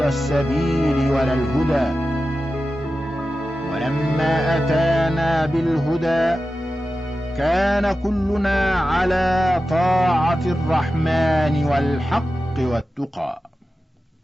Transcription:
Already playing: C#2 C#3 B3 B4 E5 G#5
0.28 G#4
0.60 E6
1.24 F#4
1.57 E4
2.53 G#4
2.84 C#2 C#3 A3 E4 E5 A5
3.18 D#6
4.16 B4
5.48 B1 B2 B3 B4 D#5 F#5
6.17 A4 F#6
8.16 E1 E2 B3 G4 F#5, sub drop
8.52 A4 A5

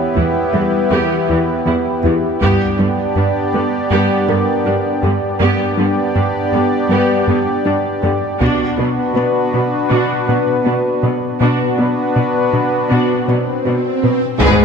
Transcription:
Already playing: B3 C#4 E4 G4 B4 C#5
0.15 E2 G3 E4
0.53 E2 E3 G3 B3 B4
0.91 E2 E3 B3 G4
1.29 E2 E3 B3 E4
1.66 E2 E3 G3 B3 E4
2.04 E2 E3 B3 E4 G4
2.39 G2 G3 B3 D4 G4 D5, taiko
2.79 G2 D3 G3 B3 D4
3.16 G2 G3 D4 G4
3.53 G2 D3 B3
3.90 G2 G3 B3 G4
4.28 G2 D3 B3 G4 A#4
4.65 G2 G3 D4
5.03 G2 D3 B3 G4
5.40 G2 G3 B3 D4 G4 D5
5.77 G2 D3 G3 B3 D4
6.15 G2 G3 D4 G4
6.52 G2 D3 B3
6.89 G2 G3 B3 G4 B4
7.28 G2 D3 B3 G4
7.65 G2 G3 D4
8.02 G2 D3 B3 G4 D5
8.40 B2 B3 D4 F#4 B4, taiko
8.78 B2 F#3 B3 F#4
9.16 B2 B3 D4 B4
9.53 B2 F#3 B3 D4
9.90 B2 B3 D4 F#4
10.28 B2 F#3 B3 B4
10.65 B2 B3 D4 F#4
11.03 B2 F#3 B3 B4
11.40 B2 B3 D4 F#4 B4, swell
11.78 B2 F#3 B3 F#4
12.15 B2 B3 D4 B4
12.53 B2 F#3 B3 D4
12.90 B2 B3 D4 F#4
13.28 B2 F#3 B3 B4
13.66 B2 B3 D4 F#4
14.03 B2 F#3 B3 B4
14.39 G#1 G#2 G#3 B3 D#4 G#4 B4, taiko, impact

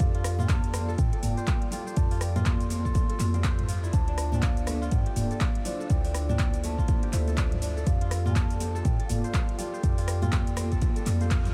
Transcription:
Already playing: A3 D4 F4 G4 A4 D5
0.00 F2 F4 G4 A4 D5 F5, kick, closed hi-hat, shaker
0.15 F4, closed hi-hat
0.24 cross-stick, open hi-hat, shaker
0.39 F4, mid tom, high conga, shaker
0.49 F5 A5, kick, clap, closed hi-hat, high conga, shaker
0.64 closed hi-hat, shaker
0.73 C4, cross-stick, open hi-hat, high conga, shaker
0.88 A4, shaker
0.98 A2 G5, kick, closed hi-hat, shaker
1.13 A4, closed hi-hat
1.23 F1, mid tom, open hi-hat, high conga, shaker
1.37 C5, closed hi-hat, shaker
1.47 F5, kick, clap, closed hi-hat, high conga, low conga, shaker
1.62 closed hi-hat
1.71 F4 G4 A4 D5 G5, open hi-hat, low conga, shaker
1.87 C5, shaker
1.96 F2 F4 G4 A4 D5 A5, kick, closed hi-hat, shaker
2.11 F4, open hi-hat
2.21 G5, cross-stick, open hi-hat, shaker
2.36 F4, closed hi-hat, mid tom, high conga, low conga, shaker
2.46 F5 C6, kick, clap, closed hi-hat, high conga, shaker
2.60 closed hi-hat, shaker
2.70 C4 C6, open hi-hat, high conga, shaker
2.85 A4, kick, shaker
2.94 kick, closed hi-hat, high conga, low conga, shaker
3.10 A4, closed hi-hat
3.19 F2, clap, open hi-hat, high conga, shaker
3.34 C4 F4 G4 A4 F5, closed hi-hat, high conga, shaker
3.44 C5, kick, clap, closed hi-hat, shaker
3.59 closed hi-hat, mid tom, low conga
3.69 F4, open hi-hat, shaker
3.83 E4, shaker
3.93 D2 D4 F4 A4 C5 D5 A5, kick, closed hi-hat, shaker
4.08 D4, closed hi-hat
4.18 cross-stick, open hi-hat, shaker
4.32 D4, mid tom, high conga, shaker
4.42 F5, kick, clap, closed hi-hat, high conga, shaker
4.57 closed hi-hat, shaker
4.66 A3, cross-stick, open hi-hat, high conga, shaker
4.82 F4, shaker
4.91 G2 G5, kick, closed hi-hat, shaker
5.06 G4, closed hi-hat
5.16 D1, mid tom, open hi-hat, high conga, shaker
5.31 A4, closed hi-hat, shaker
5.40 D5 F5, kick, clap, closed hi-hat, high conga, low conga, shaker
5.55 closed hi-hat
5.65 D4 E4 F4 C5 D5, open hi-hat, low conga, shaker
5.80 A4, shaker
5.90 D2 E4 F4 C5 D5 G5, kick, closed hi-hat, shaker
6.05 D4, open hi-hat
6.14 cross-stick, open hi-hat, shaker
6.29 D4 G5, mid tom, high conga, low conga, shaker
6.39 D5, kick, clap, closed hi-hat, high conga, shaker
6.54 closed hi-hat, shaker
6.64 A3 A5, open hi-hat, high conga, shaker
6.78 F4, kick, shaker
6.88 kick, closed hi-hat, high conga, low conga, shaker
7.03 G4, closed hi-hat
7.12 D2 E4 F4 C5 E5, clap, open hi-hat, high conga, shaker
7.28 A4, closed hi-hat, high conga, shaker
7.37 D5, kick, clap, closed hi-hat, shaker
7.52 closed hi-hat, mid tom, low conga
7.62 D4, open hi-hat, shaker
7.77 A4, shaker
7.86 F2 F4 G4 A4 D5 F5, kick, closed hi-hat, shaker
8.01 F4, closed hi-hat
8.11 cross-stick, open hi-hat, shaker
8.26 F4, mid tom, high conga, shaker
8.35 F5 A5, kick, clap, closed hi-hat, high conga, shaker
8.50 closed hi-hat, shaker
8.60 C4, open hi-hat, high conga, shaker
8.75 A4, shaker
8.85 A2 G5, kick, closed hi-hat, shaker
9.00 A4, closed hi-hat
9.09 F1 F5, mid tom, open hi-hat, high conga, shaker
9.24 C5, closed hi-hat, shaker
9.33 F5, kick, clap, closed hi-hat, high conga, low conga, shaker
9.49 closed hi-hat
9.58 F4 G4 A4 D5 G5, open hi-hat, low conga, shaker
9.73 C5, shaker
9.83 F2 F4 G4 A4 D5, kick, closed hi-hat, shaker
9.98 F4, open hi-hat, shaker
10.08 cross-stick, open hi-hat, shaker
10.22 F4, closed hi-hat, mid tom, high conga, low conga, shaker
10.32 F5, kick, clap, closed hi-hat, high conga, shaker
10.47 closed hi-hat, shaker
10.56 C4, cross-stick, open hi-hat, high conga, shaker
10.72 A4, kick, closed hi-hat, shaker
10.81 kick, closed hi-hat, high conga, low conga, shaker
10.96 A4, closed hi-hat, shaker
11.06 F2, clap, open hi-hat, high conga, low conga, shaker
11.20 F4 G4 A4 C5 F5, closed hi-hat, high conga, shaker
11.31 F5, kick, clap, closed hi-hat, shaker
11.45 closed hi-hat, mid tom, low conga, shaker

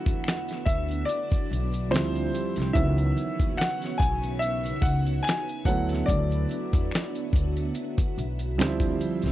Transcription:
Already playing: D3 F#3 A3 B3 E4 F#4 E5 F#5
0.06 E2, kick, closed hi-hat, maracas
0.24 finger snap, closed hi-hat, maracas
0.28 finger snap, snare
0.48 snare, closed hi-hat, maracas
0.66 D2 E5, kick, closed hi-hat, maracas
0.88 closed hi-hat, maracas
1.05 D5, closed hi-hat, maracas
1.30 muted upright bass stroke, kick, closed hi-hat, maracas
1.51 B1, closed hi-hat
1.72 closed hi-hat, maracas
1.91 D2 F3 G3 C4 E4 G4 C5 E5, finger snap, closed hi-hat, maracas
1.96 finger snap, snare
2.16 closed hi-hat, maracas
2.35 closed hi-hat
2.56 C2, snare, closed hi-hat, maracas
2.73 C#2 C#3 D#3 F#3 B3 F#4 C#5 E5, kick, closed hi-hat, maracas
2.78 D#3 E3
2.98 closed hi-hat, maracas
3.17 closed hi-hat, maracas
3.40 D#2, kick, closed hi-hat, maracas
3.57 F#5, finger snap, snare, closed hi-hat, maracas
3.62 finger snap
3.82 snare, closed hi-hat, maracas
3.98 B1 G#5, kick, maracas
4.02 closed hi-hat
4.23 closed hi-hat, maracas
4.39 E5, closed hi-hat, maracas
4.64 closed hi-hat, maracas
4.82 C#2 F#5, kick, closed hi-hat
5.05 closed hi-hat, maracas
5.23 G#5, finger snap, maracas
5.27 finger snap, snare, closed hi-hat
5.48 closed hi-hat, maracas
5.65 D2 D3 F#3 A3 B3 F#4 E5 F#5, kick, closed hi-hat
5.70 E4
5.89 closed hi-hat, maracas
5.93 snare
6.06 D2 D5, kick, closed hi-hat, maracas
6.30 closed hi-hat, maracas
6.49 closed hi-hat, maracas
6.73 E2, kick, closed hi-hat, maracas
6.91 finger snap, snare, closed hi-hat, maracas
6.96 finger snap
7.15 closed hi-hat, maracas
7.33 D2, kick, closed hi-hat, maracas
7.56 closed hi-hat, maracas
7.74 closed hi-hat, maracas
7.98 muted upright bass stroke, kick, closed hi-hat, maracas
8.18 B1, closed hi-hat, maracas
8.39 closed hi-hat, maracas
8.58 D2 D3 F3 G3 C4 D#4 G4, finger snap, snare, closed hi-hat, maracas
8.62 finger snap
8.67 E4
8.80 kick, closed hi-hat, maracas
9.00 closed hi-hat, maracas
9.22 C2, snare, closed hi-hat, maracas

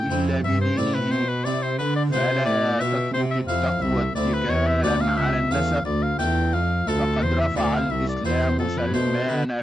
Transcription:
Already playing: G5
0.10 F2 C4 E4
0.43 G2 E5
0.61 C5
0.77 A2 C4 E4 D5
0.94 B4
1.12 B2 C5
1.28 B4
1.45 C3 C4 E4 D5
1.63 C5
1.78 D3 B4
1.96 D5
2.12 C3 B3 F4 C5
2.46 A2 D5
2.80 B2 B3 F4 E5
3.14 C3 C5
3.31 E5
3.48 F2 C4 E4 F5
3.81 C2 E5
4.15 D2 C4 E4 D5
4.34 B4
4.50 E2 C#5
4.67 E5
4.83 D2 A3 C#4 G4 D5
5.01 F5
5.17 C#2 E5
5.51 E2 A3 C#4 G4 F5
5.85 D2 D5
6.03 F5
6.19 E2 A3 D4 F4 G5
6.53 F2 F5
6.87 D2 A3 D4 F4 A4
7.22 E2 C5
7.40 E5
7.56 D2 C4 E4 D5
7.74 F5
7.90 C2 E5
8.09 D5
8.24 E2 C4 E4 C5
8.59 F2 A4
8.77 B4
8.93 B2 A3 D4 C5
9.28 D3 B4

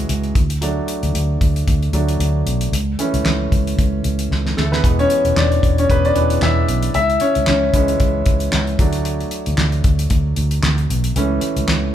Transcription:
Already playing: E3 F#3 G#3 C#4 E4 F#4 G#4
0.09 C#2, closed hi-hat
0.24 closed hi-hat
0.35 D2, kick, closed hi-hat
0.50 closed hi-hat
0.61 F#3 A3 D4, closed hi-hat
0.88 closed hi-hat
1.03 D2, closed hi-hat
1.14 D2, closed hi-hat
1.41 D2, kick, closed hi-hat
1.56 closed hi-hat
1.67 D2, kick, closed hi-hat
1.83 closed hi-hat
1.93 D2 F#3 A3 D4, closed hi-hat
2.08 closed hi-hat
2.19 D2, closed hi-hat
2.46 B1, closed hi-hat
2.61 closed hi-hat
2.72 C#2, closed hi-hat
2.99 E3 A3 C#4, closed hi-hat
3.14 C#2, closed hi-hat
3.25 C#2, snare, clap
3.52 C#2, kick, closed hi-hat
3.67 closed hi-hat
3.79 C#2, kick, closed hi-hat
4.04 C#2, closed hi-hat
4.19 closed hi-hat
4.31 C#2, snare
4.46 snare
4.57 D2 A3 A4, snare
4.72 B3 B4, snare
4.84 E1 E3 G#3 B3, kick, closed hi-hat
4.99 C#4 C#5, closed hi-hat
5.10 closed hi-hat
5.25 E1, closed hi-hat
5.37 E1 D4 D5, snare, clap
5.52 closed hi-hat
5.63 E1, kick, closed hi-hat
5.78 C#4 C#5, closed hi-hat
5.90 E1 B3 B4, kick, closed hi-hat
6.05 D4 D5, closed hi-hat
6.16 E1 E3 G#3 B3, closed hi-hat
6.30 closed hi-hat
6.42 E1 E4 E5, snare, clap
6.68 B1, closed hi-hat
6.83 closed hi-hat
6.94 C#2 E4 E5, closed hi-hat
7.10 closed hi-hat
7.20 C#4 C#5, closed hi-hat
7.35 C#2, closed hi-hat
7.47 C#2 C#4 C#5, snare, clap
7.74 C#2 E3 G#3 C#4, kick, closed hi-hat
7.88 closed hi-hat
8.00 C#2, kick, closed hi-hat
8.26 C#2, kick, closed hi-hat
8.40 closed hi-hat
8.52 C#2, snare, clap
8.67 closed hi-hat
8.79 D2 F#3 A3 D4, kick, closed hi-hat
8.93 closed hi-hat
9.05 closed hi-hat
9.20 closed hi-hat
9.31 closed hi-hat
9.46 D2, closed hi-hat
9.58 D2, snare, clap
9.72 closed hi-hat
9.84 D2, kick, closed hi-hat
9.99 closed hi-hat
10.10 D2, kick, closed hi-hat
10.36 D2, closed hi-hat
10.51 closed hi-hat
10.63 D2, snare, clap
10.78 closed hi-hat
10.90 B1, closed hi-hat
11.04 closed hi-hat
11.16 C#2 E3 A3 C#4, closed hi-hat
11.41 closed hi-hat
11.56 C#2, closed hi-hat
11.68 C#2, snare, clap

